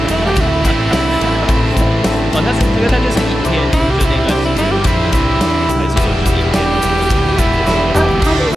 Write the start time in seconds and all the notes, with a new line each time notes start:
Already playing: A2 E3 A3 C4 E4 A4
0.08 E1 C4 E4 A4, ride, shaker
0.26 G4
0.36 D2 C4 E4 A4, kick, ride, shaker
0.41 E4
0.63 A1 A2 E3 A3 C4 E4 A4, kick, snare, ride, shaker
0.68 E4
0.91 C2 A2 E3 A3 C4 E4 A4, snare, ride, shaker
1.20 A1 C4 E4 A4, ride
1.47 A1 A2 E3 A3 C4 E4 A4, kick, ride, shaker
1.74 A1 C4 E4 B4, kick, ride, shaker
2.04 A1 C4 E4 A4, snare, ride, shaker
2.32 A1 C4 E4 A4, ride, shaker
2.60 G2 C4 E4 B4, kick, ride, shaker
2.87 A1 A2 E3 A3 C4 E4 A4 D5, kick, ride
3.15 A1 A2 E3 A3 C4 E4 A4 E5, snare, ride, shaker
3.43 C2 C3 E3 G3 C4 D4 E4 G4 C5 A5, ride, shaker
3.73 C2 E4, kick, ride, shaker
3.91 G4
4.00 C2 D4 E4 C5, kick, ride, shaker
4.05 E4
4.18 E4
4.27 C2 D4 E4 G4 C5, snare, ride, shaker
4.45 E4
4.55 G1 D4 E4 A4, ride, shaker
4.71 G4
4.83 F2 C3 E3 G3 C4 D4 E4 C5, kick, ride, shaker
5.12 C2 C3 E3 G3 C4 D4 E4 C5, kick, snare, ride, shaker
5.40 E2 D4 E4 D5, snare, ride, shaker
5.68 C2 D4 E4 G4, ride, shaker
5.96 E1 E2 B2 E3 G3 B3 E4 G4 B4, kick, ride, shaker
6.25 E1 E4 G4 B4, kick, ride, shaker
6.40 shaker
6.54 E1 E4 G4 D5, snare, ride, shaker
6.80 E1 E4 G4 B4, ride, shaker
6.97 shaker
7.09 D2 E4 G4 B4, kick, ride, shaker
7.36 E1 E2 B2 E3 G3 B3 E4 G4 B4, kick, snare, ride, shaker
7.53 shaker
7.65 E1 E2 B2 E3 G3 B3 E4 G4 A4, snare, shaker
7.94 E1 E4 G4 B4, mid tom, shaker
8.09 floor tom, shaker
8.21 D2 D3 A3 D4 F4 A4, kick, crash, shaker
8.25 F3 A4
8.38 shaker
8.49 D2 D3 A3 D4, open hi-hat